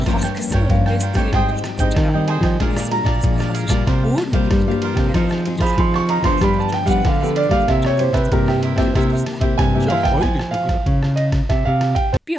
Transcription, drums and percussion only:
0.06 kick, cross-stick, ride
0.23 cross-stick
0.37 ride
0.52 kick, cross-stick, ride
0.70 kick, ride
0.86 cross-stick
1.01 ride
1.15 kick, cross-stick, ride
1.33 kick, cross-stick, ride
1.64 cross-stick, ride
1.79 kick, ride
1.96 kick, cross-stick, ride
2.28 ride
2.43 kick, cross-stick, ride
2.60 kick, cross-stick, ride
2.77 cross-stick
2.91 ride
3.06 kick, cross-stick, ride
3.24 kick, ride
3.40 cross-stick
3.55 ride
3.70 kick, cross-stick, ride
3.87 kick, cross-stick, ride
4.18 cross-stick, ride
4.33 kick, ride
4.51 kick, cross-stick, ride
4.82 ride
4.97 kick, cross-stick, ride
5.14 kick, cross-stick, ride
5.31 cross-stick
5.45 ride
5.60 kick, cross-stick, ride
5.78 kick, ride
5.94 cross-stick
6.09 ride
6.24 kick, cross-stick, ride
6.41 kick, cross-stick, ride
6.72 cross-stick, ride
6.87 kick, ride
7.05 kick, cross-stick, ride
7.36 ride
7.51 kick, cross-stick, ride
7.68 kick, cross-stick, ride
7.85 cross-stick
7.99 ride
8.14 kick, cross-stick, ride
8.32 kick, ride
8.48 cross-stick
8.63 ride
8.78 kick, cross-stick, ride
8.95 kick, cross-stick, ride
9.26 cross-stick, ride
9.41 kick, ride
9.59 kick, cross-stick, ride
9.90 ride
10.05 kick, cross-stick, ride
10.23 kick, cross-stick, ride
10.39 cross-stick
10.54 ride
10.69 kick, cross-stick, ride
10.86 kick, ride
11.03 cross-stick
11.17 ride
11.32 kick, cross-stick, ride
11.50 kick, cross-stick, ride
11.81 cross-stick, ride
11.96 kick, ride
12.14 kick

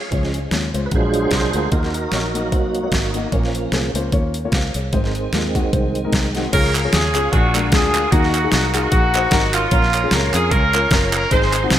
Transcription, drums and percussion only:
0.12 kick, closed hi-hat
0.23 snare
0.34 closed hi-hat
0.51 snare, closed hi-hat
0.74 closed hi-hat
0.91 kick, closed hi-hat
1.14 closed hi-hat
1.31 kick, snare, closed hi-hat
1.53 closed hi-hat
1.72 kick, closed hi-hat
1.83 snare
1.94 closed hi-hat
2.12 snare, closed hi-hat
2.35 closed hi-hat
2.52 kick, closed hi-hat
2.75 closed hi-hat
2.92 kick, snare, closed hi-hat
3.14 closed hi-hat
3.32 kick, closed hi-hat
3.43 snare
3.55 closed hi-hat
3.72 snare, closed hi-hat
3.95 closed hi-hat
4.12 kick, closed hi-hat
4.34 closed hi-hat
4.52 kick, snare, closed hi-hat
4.74 closed hi-hat
4.93 kick, closed hi-hat
5.04 snare
5.15 closed hi-hat
5.33 snare, closed hi-hat
5.55 kick, closed hi-hat
5.73 kick, closed hi-hat
5.95 closed hi-hat
6.12 kick, snare, closed hi-hat
6.35 snare, closed hi-hat
6.53 kick, closed hi-hat, crash
6.64 snare
6.75 clap, closed hi-hat
6.93 snare, closed hi-hat
7.15 clap, closed hi-hat
7.33 kick, closed hi-hat
7.55 clap, closed hi-hat
7.72 kick, snare, closed hi-hat
7.94 clap, closed hi-hat
8.12 kick, closed hi-hat
8.23 snare
8.34 clap, closed hi-hat
8.52 snare, closed hi-hat
8.75 clap, closed hi-hat
8.92 kick, closed hi-hat
9.14 clap, closed hi-hat
9.31 kick, snare, closed hi-hat
9.53 clap, closed hi-hat
9.71 kick, closed hi-hat
9.82 snare
9.94 clap, closed hi-hat
10.11 snare, closed hi-hat
10.34 clap, closed hi-hat
10.51 kick, closed hi-hat
10.73 clap, closed hi-hat
10.91 kick, snare, closed hi-hat
11.13 clap, closed hi-hat
11.31 kick, closed hi-hat
11.42 snare
11.53 clap, closed hi-hat
11.70 snare, closed hi-hat

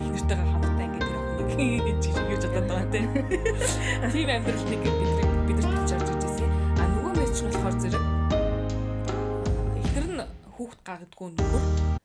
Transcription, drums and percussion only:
4.47 snare
4.66 snare
4.85 snare
5.05 snare
5.23 kick, closed hi-hat
5.62 closed hi-hat
6.00 cross-stick, closed hi-hat
6.38 closed hi-hat
6.58 cross-stick
6.76 kick, closed hi-hat
7.15 kick, closed hi-hat
7.53 cross-stick, closed hi-hat
7.92 closed hi-hat
8.31 kick, closed hi-hat
8.70 closed hi-hat
9.08 cross-stick, closed hi-hat
9.46 kick, closed hi-hat
9.67 cross-stick
9.85 kick, snare
11.38 kick, closed hi-hat, crash
11.77 closed hi-hat

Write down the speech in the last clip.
их нэртэйгээ хамтдаа ингээд тэр охиныг чиг юу ч бодоод байгаа тийм. Тийм амьдрал нэг бидний бидэрт бич чарж ирж ирсэн. А нөгөө мессеж нь болохоор зэрэг а ихнэр нь хүүхд гагдгүй нөхөр